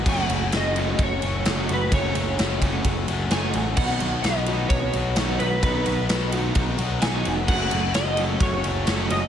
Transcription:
<<
  \new Staff \with { instrumentName = "Clean electric guitar" } { \time 4/4 \key fis \dorian \tempo 4 = 129 fis''4 dis''4 cis''4. b'8 | cis''4. r4. gis''4 | fis''4 dis''4 cis''4. b'8 | b'4. r4. gis''4 |
fis''4 dis''4 cis''4. dis''8 | }
  \new Staff \with { instrumentName = "Overdriven electric guitar" } { \time 4/4 \key fis \dorian <fis a cis' fis'>8 r4 <fis a cis' fis'>8 r4 <fis a cis' fis'>8 r8 | <fis a cis' fis'>8 r4 <fis a cis' fis'>8 r4 <fis a cis' fis'>8 r8 | <dis b dis' fis'>8 r4 <dis b dis' fis'>8 r4 <dis b dis' fis'>8 r8 | <dis b dis' fis'>8 r4 <dis b dis' fis'>8 r4 <dis b dis' fis'>8 r8 |
<fis a cis' fis'>8 r4 <fis a cis' fis'>8 r4 <fis a cis' fis'>8 r8 | }
  \new Staff \with { instrumentName = "Overdriven electric guitar" } { \time 4/4 \key fis \dorian <fis, cis fis a cis' fis'>8 <fis a cis' fis'>8 <fis, cis fis a cis' fis'>8 <fis a cis' fis'>4 <fis a cis' fis'>8 <fis a cis' fis'>4 | <fis, cis fis a cis' fis'>8 <fis a cis' fis'>8 <fis, cis fis a cis' fis'>8 <fis a cis' fis'>4 <fis a cis' fis'>8 <fis a cis' fis'>4 | <b, fis b dis' fis'>8 <b dis' fis'>8 <b, fis b dis' fis'>8 <b dis' fis'>4 <b dis' fis'>8 <fis b dis' fis'>4 | <b, fis b dis' fis'>8 <b dis' fis'>8 <b, fis b dis' fis'>8 <b dis' fis'>4 <b dis' fis'>8 <fis b dis' fis'>4 |
<fis, cis fis a cis' fis'>8 <fis a cis' fis'>8 <fis, cis fis a cis' fis'>8 <fis a cis' fis'>4 <fis a cis' fis'>8 <fis a cis' fis'>4 | }
  \new Staff \with { instrumentName = "Picked electric bass" } { \clef bass \time 4/4 \key fis \dorian fis,,8 fis,,8 fis,,4 fis,,8 fis,,8 fis,,8 fis,,8 | fis,,8 fis,,8 fis,,4 fis,,8 fis,,8 fis,,8 a,,8 | b,,8 b,,8 b,,4 b,,8 b,,8 b,,8 b,,8 | b,,8 b,,8 b,,4 b,,8 b,,8 b,,8 f,,8 |
fis,,8 fis,,8 fis,,4 fis,,8 fis,,8 fis,,8 fis,,8 | }
  \new DrumStaff \with { instrumentName = "Drums" } \drummode { \time 4/4 <cymc bd>8 cymr8 <cymr sn>8 cymr8 <bd cymr>8 cymr8 <cymr sn>8 cymr8 | <bd cymr>8 cymr8 <cymr sn>8 <bd cymr>8 <bd cymr>8 cymr8 <cymr sn>8 cymr8 | <cymc bd>8 cymr8 <cymr sn>16 sn16 cymr8 <bd cymr>8 cymr8 <cymr sn>8 cymr8 | <bd cymr>8 cymr8 <cymr sn>8 cymr8 <bd cymr>8 cymr8 <cymr sn>8 cymr8 |
<cymc bd>8 cymr8 <cymr sn>8 cymr8 <bd cymr>8 cymr8 <cymr sn>8 cymr8 | }
>>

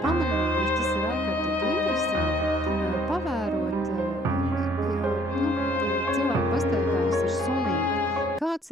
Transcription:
<<
  \new Staff \with { instrumentName = "Violin" } { \time 4/4 \key c \phrygian \tempo 4 = 57 c''4 ees''2~ ees''8 r8 | r4 c''4 bes'4 aes'4 | }
  \new Staff \with { instrumentName = "Vibraphone" } { \time 4/4 \key c \phrygian c'16 r8 g'16 c'16 r16 c''16 c'16 ees'16 g'16 c'16 r16 c''16 c'16 c''16 c''16 | des'16 r8 aes'16 des'16 r16 c''16 des'16 f'16 aes'16 des'16 f'16 c''16 des'16 c''16 c''16 | }
  \new Staff \with { instrumentName = "String section" } { \time 4/4 \key c \phrygian <g ees' c''>1 | <aes des' f'>1 | }
  \new Staff \with { instrumentName = "Grand piano" } { \time 4/4 \key c \phrygian ees,16 ees'16 g16 c''8 ees'16 g16 c''16 ees,16 ees'16 g16 c''8 ees'16 g16 c''16 | f,16 des'16 aes16 c''8 des'16 aes16 des''16 f,16 des'16 aes16 des''8 des'16 aes16 des''16 | }
>>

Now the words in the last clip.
pamanījuši, tas ir ārkārtīgi interesanti, uh, pavērot, uh, ja nu, cilvēki pastaigājas ar sunīti, kāds